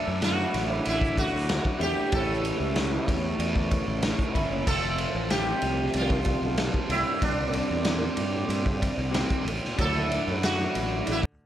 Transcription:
Already playing: clean electric guitar D3 F#3 A3 D4 E4, harmonium E4 D5 F#5, sitar A4
0.07 fingered electric bass F#2
0.22 sitar F#4, snare, ride
0.54 fingered electric bass A1, snare, ride
0.73 sitar E4
0.85 fingered electric bass A1, sitar E4, ride
1.01 kick
1.17 sitar F#4, kick, ride
1.34 fingered electric bass D2
1.49 snare, ride
1.65 kick
1.79 fingered electric bass E2, clean electric guitar D3 F#3 A3 D4 E4, sitar G4, ride
2.11 fingered electric bass A1, clean electric guitar A2 E3 A3 C#4 E4, sitar A4, harmonium C#5 A5, kick, ride
2.45 ride
2.60 fingered electric bass C#2
2.76 snare, ride
3.08 fingered electric bass E2, kick, ride
3.39 fingered electric bass E2, ride
3.56 kick
3.71 kick, ride
3.86 fingered electric bass A1
4.02 snare, ride
4.19 kick
4.34 fingered electric bass G1, clean electric guitar A2 E3 A3 C#4 E4, kick, ride
4.50 fingered electric bass F#1
4.66 fingered electric bass F1, clean electric guitar F2 C3 F3 A3 C4 F4, harmonium F4 C5, sitar A4, kick, crash
4.98 ride
5.15 fingered electric bass A1
5.30 sitar G4, snare, ride
5.62 fingered electric bass C2, ride
5.93 fingered electric bass C2, sitar F4, ride
6.10 kick
6.25 kick, ride
6.42 fingered electric bass B1
6.57 snare, ride
6.74 kick
6.89 fingered electric bass C2, clean electric guitar C3 G3 C4 D4 G4, sitar E4, harmonium G4 D5 C6, ride
7.22 fingered electric bass C2, sitar D4, kick, ride
7.53 ride
7.70 fingered electric bass E2
7.85 snare, ride
8.17 fingered electric bass G2, ride
8.49 fingered electric bass G2, ride
8.66 kick
8.82 kick, ride
8.98 fingered electric bass C2
9.11 clean electric guitar C3 G3 C4 D4 G4, snare, ride
9.30 kick
9.45 fingered electric bass A1, ride
9.64 snare
9.76 fingered electric bass D2, clean electric guitar D3 F#3 A3 D4 E4, harmonium E4 F#5, kick, ride
9.81 sitar A4
10.12 ride
10.27 fingered electric bass F#2
10.43 sitar F#4, snare, ride
10.75 fingered electric bass A1, ride
11.07 fingered electric bass A1, ride
11.12 sitar E4

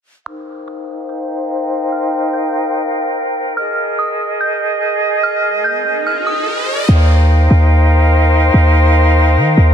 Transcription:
0.26 flute section D#4 A#4 C5 F5 G5, synth bell F6
0.68 synth bell D#6
1.09 synth bell G6
1.92 synth bell F6
2.33 synth bell G6
3.57 flute section G#4 D#5, synth bell F6
3.99 synth bell D#6
4.41 synth bell G6
5.23 synth bell F6, riser
5.64 synth bell G6
6.07 synth bell F6
6.27 synth bell D#6
6.89 808-style bass D#2, flute section D#4 A#4 C5 F5 G5
7.51 808-style bass D#2
8.54 808-style bass D#2
9.37 808-style bass D#3
9.58 808-style bass D#2

